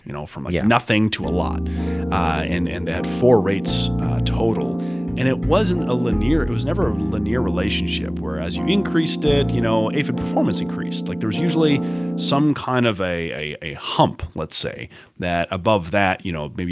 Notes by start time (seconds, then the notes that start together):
1.22 D#2 F3 A#3 C4 D#4
1.26 G4
1.75 F3 A#3 C4 D#4
1.80 A4
1.86 A#4
2.95 F3 A#3 C4 D#4
3.00 G4
3.65 A#1 F3 A#3 C4 D4
3.69 A4
4.03 A#1
4.53 F3 A#3 C4 C#4
4.58 G4
4.63 D4
5.08 A1
5.43 A1
5.74 F3 A#3 C4 D4
5.79 A4
6.09 E1 F#3 B3 C#4 E4
6.13 G#4
6.47 A#1
6.79 D#2 F3 A#3 C4 D#4
6.83 G4
7.33 F3 A#3 C4 D#4
7.38 F4
8.54 F3 A#3 C4 D#4
8.59 F4
9.24 A#1 F3 A#3 C4 D4
9.28 A4
10.13 F3 A#3 C4 D4
10.18 A4
11.34 F3 A#3 C4 D4
11.38 A#4
11.68 F3 A#3 C4 D4
11.72 A4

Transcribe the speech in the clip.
You know, from like Yeah. nothing to a lot, uh, and and they had four rates uh, total. And it wasn't a linear. It was never a linear relationship. Where as you increased it, you know, aphid performance increased. Like there was usually some kind of a, a, a hump, let's say, that above that, you know, maybe